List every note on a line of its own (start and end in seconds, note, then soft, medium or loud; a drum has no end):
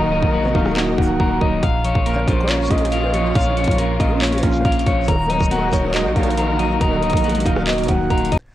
0.00 0.13 D#1 loud
0.00 0.55 D#3 medium
0.00 1.59 D#3 medium
0.00 1.64 D#3 loud
0.00 0.12 F#3 medium
0.00 0.33 A#3 loud
0.00 0.33 A#3 medium
0.00 0.12 D#4 medium
0.00 0.55 D#4 medium
0.00 1.59 D#4 medium
0.00 0.12 F#4 loud
0.00 1.59 F#4 medium
0.00 1.59 A#4 loud
0.00 0.10 D#5 loud
0.00 0.51 D#5 loud
0.00 1.18 A#5 loud
0.12 0.22 C#1 loud
0.12 1.20 F#3 medium
0.12 1.40 D#5 medium
0.22 0.54 A#1 loud
0.22 kick medium
0.33 1.19 A#3 medium
0.33 1.63 F#4 medium
0.55 0.96 D#1 loud
0.55 1.63 D#4 medium
0.55 0.97 D#4 medium
0.55 0.75 F5 medium
0.55 kick medium
0.66 cross-stick medium
0.76 1.63 A#3 medium
0.76 1.63 F#4 loud
0.76 0.97 D#5 medium
0.76 clap loud
0.98 1.19 C#1 loud
0.98 1.63 D#3 medium
0.98 1.63 D#4 medium
0.98 1.39 F#5 medium
0.98 kick loud
1.20 1.40 D#1 loud
1.20 1.63 A#3 medium
1.20 1.62 A#5 loud
1.20 kick medium
1.41 1.62 D#1 loud
1.41 1.63 F#3 medium
1.41 1.62 D#5 medium
1.41 1.63 D#5 medium
1.41 kick loud
1.63 1.94 A#1 loud
1.63 2.71 A#2 loud
1.63 5.05 A#3 medium
1.63 5.05 C#4 medium
1.63 5.05 F4 loud
1.63 2.91 F5 loud
1.63 kick loud
1.63 closed hi-hat medium
1.84 2.92 F3 medium
1.84 3.13 C#5 medium
1.84 closed hi-hat medium
1.95 2.26 A#1 loud
1.95 kick loud
2.06 2.91 A#3 loud
2.06 3.35 A#4 medium
2.06 2.27 F5 medium
2.06 closed hi-hat medium
2.27 2.69 A#1 loud
2.27 2.70 C#4 medium
2.27 3.57 F4 medium
2.27 2.48 C5 medium
2.27 kick medium
2.27 closed hi-hat medium
2.49 3.79 C#4 medium
2.49 3.57 F4 loud
2.49 2.70 C#5 medium
2.49 clap loud
2.49 closed hi-hat medium
2.71 3.33 A#1 loud
2.71 4.00 A#3 medium
2.71 3.79 C#4 medium
2.71 3.32 D#5 loud
2.71 kick loud
2.71 closed hi-hat medium
2.78 closed hi-hat medium
2.85 closed hi-hat medium
2.92 3.77 A#3 medium
2.92 3.34 F5 loud
2.92 closed hi-hat medium
3.14 3.56 F3 medium
3.14 3.56 C#5 loud
3.14 closed hi-hat medium
3.35 3.67 A#1 loud
3.35 4.43 A#2 medium
3.35 3.96 C#5 loud
3.35 4.64 F5 loud
3.35 kick loud
3.35 closed hi-hat medium
3.57 4.65 F3 medium
3.57 4.85 C#5 medium
3.57 closed hi-hat soft
3.64 3.99 A#1 loud
3.64 kick loud
3.64 closed hi-hat medium
3.71 closed hi-hat medium
3.79 4.64 A#3 medium
3.79 5.08 A#4 medium
3.79 closed hi-hat medium
4.00 4.42 A#1 loud
4.00 4.42 C#4 medium
4.00 5.08 F4 medium
4.00 4.21 D#5 medium
4.00 kick medium
4.00 closed hi-hat medium
4.22 5.08 C#4 medium
4.22 5.08 F4 loud
4.22 4.42 C#5 medium
4.22 clap loud
4.22 closed hi-hat soft
4.27 closed hi-hat medium
4.33 closed hi-hat medium
4.38 closed hi-hat medium
4.43 4.64 A#1 loud
4.43 5.08 A#3 medium
4.43 5.08 C#4 medium
4.43 4.84 F5 medium
4.43 kick loud
4.43 closed hi-hat medium
4.65 4.86 A#1 loud
4.65 5.08 A#3 medium
4.65 5.08 F5 loud
4.65 kick loud
4.65 closed hi-hat soft
4.72 closed hi-hat medium
4.79 closed hi-hat medium
4.86 5.07 A#1 loud
4.86 5.08 F3 medium
4.86 5.08 C#5 loud
4.86 5.07 C#5 medium
4.86 kick loud
4.86 closed hi-hat medium
5.08 5.39 D#1 loud
5.08 6.16 D#3 loud
5.08 8.38 D#3 medium
5.08 8.38 D#4 medium
5.08 8.38 F#4 medium
5.08 8.38 A#4 loud
5.08 6.37 A#5 loud
5.08 kick loud
5.08 closed hi-hat medium
5.30 6.38 F#3 medium
5.30 6.58 D#5 medium
5.30 closed hi-hat medium
5.40 5.72 D#1 loud
5.40 kick loud
5.51 6.36 A#3 medium
5.51 6.81 F#4 medium
5.51 5.72 F#5 medium
5.51 closed hi-hat medium
5.73 6.07 D#1 loud
5.73 7.02 D#4 medium
5.73 6.15 D#4 medium
5.73 5.93 C#5 medium
5.73 kick medium
5.73 closed hi-hat medium
5.94 7.24 A#3 loud
5.94 7.02 F#4 loud
5.94 6.15 D#5 medium
5.94 clap loud
5.94 closed hi-hat medium
6.05 6.16 A#1 loud
6.16 6.78 A#1 loud
6.16 7.46 D#3 medium
6.16 7.24 D#4 medium
6.16 6.77 F5 medium
6.16 kick loud
6.16 closed hi-hat medium
6.23 closed hi-hat medium
6.30 closed hi-hat medium
6.37 7.23 A#3 medium
6.37 6.80 A#5 loud
6.37 closed hi-hat medium
6.59 7.01 F#3 medium
6.59 7.01 D#5 medium
6.59 closed hi-hat medium
6.81 7.04 D#1 loud
6.81 7.89 D#3 loud
6.81 7.42 D#5 loud
6.81 8.09 A#5 loud
6.81 kick loud
6.81 closed hi-hat medium
7.02 7.13 C#1 loud
7.02 8.10 F#3 medium
7.02 8.31 D#5 medium
7.02 closed hi-hat soft
7.10 7.44 A#1 loud
7.10 kick loud
7.10 closed hi-hat medium
7.17 closed hi-hat medium
7.24 8.09 A#3 medium
7.24 8.38 F#4 medium
7.24 closed hi-hat soft
7.29 closed hi-hat medium
7.35 closed hi-hat medium
7.40 closed hi-hat medium
7.45 7.87 D#1 loud
7.45 7.88 D#4 medium
7.45 8.38 D#4 medium
7.45 7.66 F5 medium
7.45 kick medium
7.45 closed hi-hat medium
7.56 cross-stick medium
7.67 8.38 A#3 medium
7.67 8.38 F#4 loud
7.67 7.88 D#5 medium
7.67 clap loud
7.67 closed hi-hat medium
7.73 closed hi-hat medium
7.78 closed hi-hat medium
7.83 closed hi-hat medium
7.88 8.09 C#1 loud
7.88 8.38 D#3 medium
7.88 8.38 D#4 medium
7.88 8.29 F#5 medium
7.88 kick loud
7.88 closed hi-hat medium
8.10 8.31 D#1 loud
8.10 8.38 A#3 medium
8.10 8.38 A#5 loud
8.10 kick medium
8.10 closed hi-hat soft
8.18 closed hi-hat medium
8.25 closed hi-hat medium
8.32 8.38 D#1 loud
8.32 8.38 F#3 medium
8.32 8.38 D#5 medium
8.32 kick loud
8.32 closed hi-hat medium